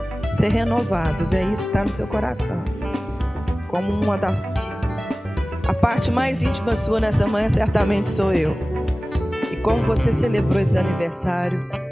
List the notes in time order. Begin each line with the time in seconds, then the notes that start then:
Already playing: G1 E3 G3 D4 D5 F#5
0.11 B3, closed hi-hat
0.23 E5, muted clean electric guitar stroke, kick, closed hi-hat
0.38 D4, closed hi-hat
0.50 A1 D4, kick, closed hi-hat
0.66 D5, closed hi-hat
0.77 D4, snare
0.93 G1, closed hi-hat
1.05 F#1 B4, muted clean electric guitar stroke, kick, closed hi-hat
1.20 E1 E4, closed hi-hat
1.31 F#1 G#3 A3 A4, kick, closed hi-hat
1.47 muted clean electric guitar stroke, closed hi-hat
1.58 C#4 G4, closed hi-hat
1.73 F#1 D4, closed hi-hat
1.85 B1, snare
2.01 closed hi-hat
2.12 C#2 C#4 B4, closed hi-hat
2.28 closed hi-hat
2.39 B2 A3 B3 C#4 D4 A4, kick, closed hi-hat
2.54 closed hi-hat
2.66 muted clean electric guitar stroke, kick, closed hi-hat
2.81 B1 D4, closed hi-hat
2.94 B3, snare
3.08 B1, closed hi-hat
3.21 C#2, muted clean electric guitar stroke, kick, closed hi-hat
3.35 D2 A3, closed hi-hat
3.47 E2 E3 F#3 G3 B3 D4, kick, closed hi-hat
3.63 closed hi-hat
3.75 G3 B4, closed hi-hat
3.89 E2, muted clean electric guitar stroke, closed hi-hat
4.01 G2 D5, snare
4.17 A3, closed hi-hat
4.28 G2 E5, muted clean electric guitar stroke, closed hi-hat
4.44 B3, closed hi-hat
4.56 G5, muted clean electric guitar stroke, kick, closed hi-hat
4.71 D4, closed hi-hat
4.83 A2 D4, kick, closed hi-hat
4.98 E5, closed hi-hat
5.10 D4, snare
5.25 G2, closed hi-hat
5.37 D2 B4, muted clean electric guitar stroke, kick, closed hi-hat
5.52 E2 E4, closed hi-hat
5.63 F#2 G#3 A3 C#5, kick, closed hi-hat
5.79 muted clean electric guitar stroke, closed hi-hat
5.91 C#4 D5, closed hi-hat
6.05 F#2 D4, closed hi-hat
6.17 E2, snare
6.33 closed hi-hat
6.45 F#2 C#4 C#5, kick, closed hi-hat
6.60 closed hi-hat
6.71 B1 D3 B3 D4 D5, kick, closed hi-hat
6.87 closed hi-hat
6.99 muted clean electric guitar stroke, kick, closed hi-hat
7.14 A1 D4, closed hi-hat
7.26 B3, snare
7.41 A1, closed hi-hat
7.53 C#2, muted clean electric guitar stroke, kick, open hi-hat
7.68 D2 A3, closed hi-hat
7.79 E2 D3 F#3 A3 B3 D4 E4 F#4 A4 B4, kick, crash
7.96 closed hi-hat
8.07 A3, closed hi-hat
8.22 E2, muted clean electric guitar stroke, closed hi-hat
8.34 D2, snare
8.49 A3, closed hi-hat
8.61 D2, muted clean electric guitar stroke, closed hi-hat
8.76 B3, closed hi-hat
8.88 muted clean electric guitar stroke, kick, closed hi-hat
9.03 D4, closed hi-hat
9.15 E2 D4, kick, closed hi-hat
9.31 closed hi-hat
9.42 D4, snare
9.57 B1, closed hi-hat
9.69 D2 G3 C4 E4 G4 A4 C5, muted clean electric guitar stroke, kick, closed hi-hat
9.84 C2 E4, closed hi-hat
9.96 D2, kick, closed hi-hat
10.11 muted clean electric guitar stroke, closed hi-hat
10.23 C4, closed hi-hat
10.38 D2 D4, closed hi-hat
10.50 E2, snare
10.66 closed hi-hat
10.77 G2 C4, closed hi-hat
10.94 closed hi-hat